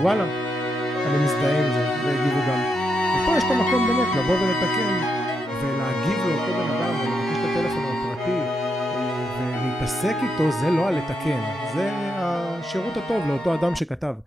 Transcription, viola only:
\new Staff \with { instrumentName = "Viola" } { \time 6/8 \key gis \minor \tempo 4. = 44 dis'2. | e'4. dis'4. | cis'2. | b4. dis'4. |
cis'4. ais4. | }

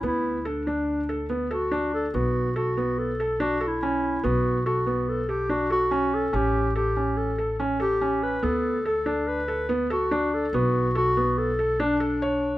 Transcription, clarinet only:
\new Staff \with { instrumentName = "Clarinet" } { \time 5/4 \key b \minor \tempo 4 = 143 e'4 d'2 r8 fis'4 a'8 | fis'4 fis'4 a'4 \tuplet 3/2 { fis'4 e'8~ } e'4 | fis'4 fis'4 a'8 g'8 fis'8 fis'4 a'8 | g'4 g'4 a'4 r8 g'4 b'8 |
a'4 a'4 b'4 r8 fis'4 a'8 | fis'4 fis'4 a'4 d'2 | }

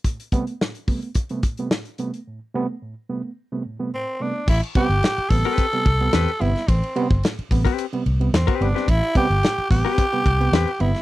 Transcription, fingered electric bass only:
\new Staff \with { instrumentName = "Fingered electric bass" } { \clef bass \time 4/4 \key a \minor \tempo 4 = 109 r1 | r1 | a,,16 r8 g,,16 r8 a,,16 r8. c,8 e,16 r16 g,,16 r16 | a,,16 r8 g,,16 r8 a,,16 r8. c,8 e,16 r16 g,,16 r16 |
a,,16 r8 g,,16 r8 a,,16 r8. c,8 e,16 r16 g,,16 r16 | }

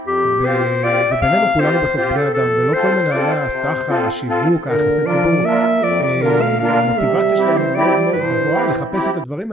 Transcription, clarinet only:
\new Staff \with { instrumentName = "Clarinet" } { \time 3/4 \key f \major \tempo 4 = 156 g'4 c''4 d''8. e''16 | f''4 c''4 c''8 a'8 | a'4 c''4 d''8 c''8~ | c''2 r4 |
bes'4 d''4 e''4 | d''8 d''8 bes'8 f''8 f''4 | e''4. c''8 d''4 | c''2 r4 | }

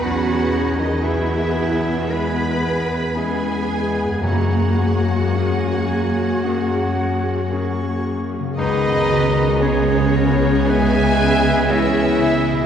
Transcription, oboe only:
\new Staff \with { instrumentName = "Oboe" } { \time 4/4 \key cis \dorian \tempo 4 = 56 gis''4 gis''4 gis''4 gis''4 | gis''2.~ gis''8 r8 | dis''4 cis''4 gis''4 e''4 | }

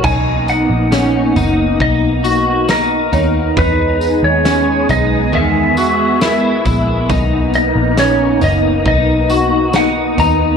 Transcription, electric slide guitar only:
\new Staff \with { instrumentName = "Electric slide guitar" } { \time 4/4 \key b \major \tempo 4 = 68 gis''8 fis''4. dis''4 ais'4 | b'8. cis''8. dis''8 e''4. r8 | r8 dis''8 cis''8 dis''8 dis''4 fis''8 ais''8 | }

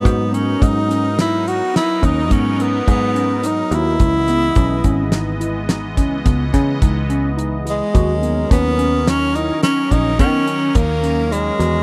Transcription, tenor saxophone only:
\new Staff \with { instrumentName = "Tenor saxophone" } { \time 7/4 \key gis \minor \tempo 4 = 106 b8 cis'8 dis'4 e'8 fis'8 e'8 dis'8 cis'8 b8 b4 dis'8 e'8~ | e'2~ e'8 r1 gis8~ | gis4 b4 cis'8 dis'8 cis'8 dis'8 cis'4 ais4 gis4 | }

